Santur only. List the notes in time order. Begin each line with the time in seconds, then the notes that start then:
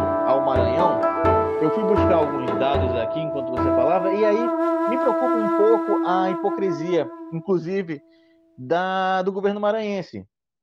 Already playing: D4 E4 G4 A4
0.79 D4
1.03 E4
1.25 A4
1.96 E4
3.58 E4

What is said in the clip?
ao Maranhão. Eu fui buscar alguns dados aqui enquanto você falava, e aí me preocupa um pouco a hipocrisia, inclusive, da, do governo maranhense.